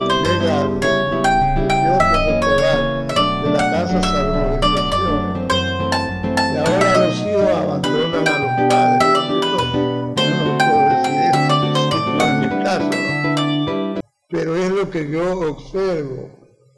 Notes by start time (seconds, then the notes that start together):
Already playing: C3 G3 B3 E4
0.10 C5
0.24 G2 C5
0.40 G3 B3 E4
0.82 C#3 G3 B3 E4 C#5
1.11 G3 B3 E4
1.24 G5
1.41 C#3
1.56 G3 B3 E4
1.70 G5
2.00 F#2 E3 A#3 C#4 E5
2.14 D#5
2.28 E3 A#3 C#4
2.42 C#5
2.58 C#3 C#5
2.73 E3 A#3 C#4
3.09 E5
3.16 B2 F#3 A3 D4 D5
3.45 F#3 A3 D4
3.59 F#5
3.74 F#2
3.89 F#3 A3 D4
4.03 E5
4.33 B2 F#3 A3 D4
4.62 F#3 A3 D4 D5
4.77 D5
4.92 F#2 D5
5.07 F#3 A3 D4
5.35 E3 A3 C4
5.50 F#2 C5
5.80 E3 A3 C4
5.92 A5
6.09 F#2
6.23 E3 A3 C4
6.37 A5
6.66 B2 F#3 A3 D#4 F#5
6.81 E5
6.95 F#3 A3 D#4 D#5
7.25 F#2
7.41 F#3 A3 D#4
7.83 E3 B3 D4 G4 B4
8.12 B3 D4 G4
8.26 G5
8.42 B2
8.57 B3 D4 G4
8.70 G5
9.00 E3 B3 D4 G4 E5
9.15 D5
9.29 B3 D4 G4
9.42 B4
9.58 B2 B4
9.73 B3 D4 G4
10.16 D3 A3 C4 F#4 C5
10.45 A3 C4 F#4
10.60 G5
10.75 A2
10.90 A3 C4 F#4
11.04 G5
11.33 D3 A3 C4 F#4 E5
11.49 D5
11.62 A3 C4 F#4
11.75 C5
11.91 A2 D5
12.06 A3 C4 F#4
12.20 F#5
12.50 G3 D4 E4 B4
12.79 D4 E4 B4
12.92 E5
13.09 D3
13.23 D4 E4 B4
13.37 D5
13.67 G3 D4 E4 B4
13.96 D4 E4 B4